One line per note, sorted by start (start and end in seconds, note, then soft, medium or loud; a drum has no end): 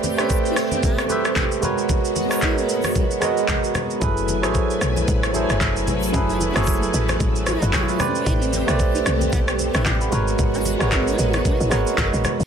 0.00 0.17 A3 loud
0.00 1.61 A3 medium
0.00 1.61 C4 medium
0.00 0.18 G4 medium
0.00 1.61 G4 medium
0.00 0.19 B4 medium
0.00 0.20 C5 medium
0.00 1.65 D5 loud
0.00 high conga medium
0.00 shaker medium
0.17 0.91 A3 medium
0.17 0.92 G4 medium
0.17 0.92 B4 medium
0.17 0.93 C5 medium
0.17 0.93 E5 medium
0.17 cross-stick loud
0.17 shaker medium
0.30 kick medium
0.30 shaker medium
0.46 shaker medium
0.56 cross-stick loud
0.56 shaker loud
0.71 high conga medium
0.71 shaker medium
0.83 kick loud
0.83 low conga medium
0.83 shaker medium
0.99 cross-stick loud
0.99 shaker soft
1.08 1.62 A3 medium
1.08 1.62 G4 medium
1.08 1.63 B4 medium
1.08 1.63 C5 medium
1.08 high conga medium
1.08 shaker medium
1.12 1.64 E5 medium
1.25 cross-stick medium
1.25 shaker medium
1.36 kick medium
1.36 clap loud
1.36 high conga medium
1.36 low conga medium
1.36 shaker medium
1.52 shaker medium
1.61 2.15 G#3 medium
1.61 3.99 G#3 medium
1.61 3.99 B3 medium
1.61 2.15 F#4 medium
1.61 3.99 F#4 medium
1.61 2.16 A#4 medium
1.61 2.16 B4 medium
1.61 2.17 C#5 loud
1.61 high conga medium
1.61 low conga medium
1.61 shaker medium
1.78 shaker soft
1.89 kick loud
1.89 low conga medium
1.89 shaker medium
2.05 shaker medium
2.16 high conga medium
2.16 shaker medium
2.29 3.04 G#3 medium
2.29 3.04 F#4 medium
2.29 3.05 A#4 medium
2.29 3.05 B4 medium
2.29 cross-stick loud
2.29 shaker medium
2.33 3.06 C#5 medium
2.42 kick medium
2.42 clap medium
2.42 shaker medium
2.58 shaker medium
2.69 shaker loud
2.84 cross-stick loud
2.84 high conga medium
2.84 shaker medium
2.95 kick loud
2.95 low conga medium
2.95 shaker medium
3.11 shaker soft
3.20 3.87 G#3 medium
3.20 3.87 F#4 medium
3.20 3.88 A#4 medium
3.20 3.88 B4 medium
3.20 cross-stick medium
3.20 high conga medium
3.20 shaker medium
3.24 3.89 D#5 loud
3.37 shaker medium
3.48 kick medium
3.48 clap loud
3.48 high conga medium
3.48 low conga medium
3.48 shaker medium
3.64 shaker medium
3.75 cross-stick medium
3.75 high conga medium
3.75 low conga medium
3.75 shaker medium
3.90 shaker soft
4.00 4.45 F#1 loud
4.00 4.33 F#3 medium
4.00 7.96 F#3 medium
4.00 7.96 A3 medium
4.00 4.34 E4 medium
4.00 7.96 E4 medium
4.00 4.34 G#4 medium
4.00 4.35 A4 medium
4.00 7.96 B4 medium
4.00 7.96 G#5 medium
4.00 kick loud
4.00 low conga medium
4.00 shaker medium
4.04 4.35 B4 medium
4.17 shaker medium
4.28 high conga medium
4.28 shaker medium
4.42 4.76 A1 medium
4.42 5.16 F#3 medium
4.42 5.17 E4 medium
4.42 5.17 G#4 medium
4.42 5.18 A4 medium
4.42 cross-stick loud
4.42 shaker medium
4.46 4.50 C5 medium
4.52 5.21 C#5 medium
4.52 kick medium
4.52 shaker medium
4.70 shaker medium
4.81 5.04 B1 medium
4.81 cross-stick loud
4.81 shaker loud
4.96 high conga medium
4.96 shaker medium
5.08 5.45 A1 loud
5.08 kick loud
5.08 low conga medium
5.08 shaker medium
5.23 cross-stick loud
5.23 shaker soft
5.33 5.99 F#3 medium
5.33 5.99 E4 medium
5.33 6.00 G#4 medium
5.33 6.00 A4 medium
5.33 high conga medium
5.33 shaker medium
5.37 5.43 C5 medium
5.43 6.04 C#5 medium
5.50 5.60 F#1 medium
5.50 cross-stick medium
5.50 shaker medium
5.61 5.89 F#1 loud
5.61 kick medium
5.61 clap loud
5.61 high conga medium
5.61 low conga medium
5.61 shaker medium
5.76 shaker medium
5.87 6.11 A1 loud
5.87 high conga medium
5.87 low conga medium
5.87 shaker medium
6.03 shaker soft
6.12 6.51 F#1 loud
6.12 6.46 F#3 medium
6.12 6.46 E4 medium
6.12 6.47 G#4 medium
6.12 6.47 A4 medium
6.12 6.48 B4 medium
6.12 kick loud
6.12 low conga medium
6.12 shaker medium
6.30 shaker medium
6.41 high conga medium
6.41 shaker medium
6.54 6.89 F#1 medium
6.54 7.29 F#3 medium
6.54 7.29 E4 medium
6.54 7.30 G#4 medium
6.54 7.30 A4 medium
6.54 cross-stick loud
6.54 shaker medium
6.58 7.31 C#5 medium
6.67 kick medium
6.67 shaker medium
6.83 shaker medium
6.94 7.17 A1 medium
6.94 shaker loud
7.09 cross-stick loud
7.09 high conga medium
7.09 shaker medium
7.20 7.57 A1 medium
7.20 kick loud
7.20 low conga medium
7.20 shaker medium
7.36 shaker soft
7.46 cross-stick medium
7.46 high conga medium
7.46 shaker medium
7.62 7.72 F#1 loud
7.62 7.73 F#4 medium
7.62 7.73 B4 medium
7.62 shaker medium
7.73 7.88 G#4 medium
7.73 7.88 C#5 medium
7.73 kick medium
7.73 clap loud
7.73 high conga medium
7.73 low conga medium
7.73 shaker medium
7.89 7.99 B4 medium
7.89 8.14 E5 medium
7.89 shaker medium
7.98 8.52 A3 medium
7.98 10.10 A3 medium
7.98 10.10 C4 medium
7.98 8.53 G4 medium
7.98 10.10 G4 medium
7.98 8.53 B4 medium
7.98 8.54 C5 medium
7.98 8.54 D5 loud
7.98 cross-stick medium
7.98 high conga medium
7.98 low conga medium
7.98 shaker medium
8.15 shaker soft
8.26 8.63 A1 loud
8.26 kick loud
8.26 low conga medium
8.26 shaker medium
8.42 shaker medium
8.53 high conga medium
8.53 shaker medium
8.67 9.01 B1 medium
8.67 9.41 A3 medium
8.67 9.41 G4 medium
8.67 9.42 B4 medium
8.67 9.42 C5 medium
8.67 9.43 D5 medium
8.67 cross-stick medium
8.67 shaker medium
8.79 kick medium
8.79 shaker medium
8.95 shaker medium
9.06 9.29 C2 medium
9.06 cross-stick loud
9.06 shaker loud
9.21 high conga medium
9.21 shaker medium
9.33 9.69 B1 medium
9.33 kick loud
9.33 low conga medium
9.33 shaker medium
9.48 cross-stick loud
9.48 shaker soft
9.59 high conga medium
9.59 shaker medium
9.74 9.84 A1 medium
9.74 9.86 B4 medium
9.74 9.85 E5 medium
9.74 cross-stick loud
9.74 shaker medium
9.85 10.09 A1 loud
9.85 10.01 D5 medium
9.85 10.00 G5 medium
9.85 kick medium
9.85 clap loud
9.85 high conga medium
9.85 low conga medium
9.85 shaker medium
10.01 10.27 F#5 medium
10.01 10.26 B5 medium
10.01 shaker medium
10.10 10.35 G#1 loud
10.10 10.64 G#3 loud
10.10 12.43 G#3 medium
10.10 12.43 B3 medium
10.10 10.65 F#4 medium
10.10 12.43 F#4 medium
10.10 10.65 A#4 medium
10.10 10.66 B4 medium
10.10 high conga medium
10.10 low conga medium
10.10 shaker medium
10.14 10.66 C#5 loud
10.28 shaker soft
10.39 10.75 G#1 loud
10.39 kick loud
10.39 low conga medium
10.39 shaker medium
10.54 shaker medium
10.66 high conga medium
10.66 shaker medium
10.79 11.14 G#1 medium
10.79 11.53 G#3 medium
10.79 11.54 F#4 medium
10.79 11.54 A#4 medium
10.79 11.55 B4 medium
10.79 cross-stick loud
10.79 shaker medium
10.83 11.55 C#5 loud
10.92 kick medium
10.92 clap medium
10.92 shaker medium
11.08 shaker medium
11.18 11.42 A1 medium
11.18 shaker loud
11.33 cross-stick medium
11.33 high conga medium
11.33 shaker medium
11.45 kick loud
11.45 low conga medium
11.45 shaker medium
11.60 11.70 A1 loud
11.60 shaker soft
11.70 11.85 G#1 medium
11.70 12.36 G#3 medium
11.70 12.37 F#4 medium
11.70 12.37 A#4 medium
11.70 12.38 B4 medium
11.70 12.38 C#5 medium
11.70 11.96 D#5 medium
11.70 cross-stick medium
11.70 shaker medium
11.87 shaker medium
11.98 12.11 F#1 medium
11.98 12.43 A#5 medium
11.98 kick loud
11.98 clap loud
11.98 high conga medium
11.98 low conga medium
11.98 shaker medium
12.14 12.23 A1 medium
12.14 shaker medium
12.25 cross-stick medium
12.25 high conga medium
12.25 low conga medium
12.25 shaker medium
12.40 12.43 G#1 medium
12.40 shaker soft